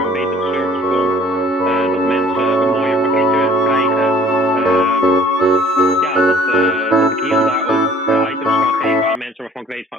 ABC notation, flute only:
X:1
M:3/4
L:1/8
Q:1/4=79
K:F#m
V:1 name="Flute"
d'2 c' z b a | c' a b c' a2 | c'2 e'2 f'2 | e'2 d' z c' e |]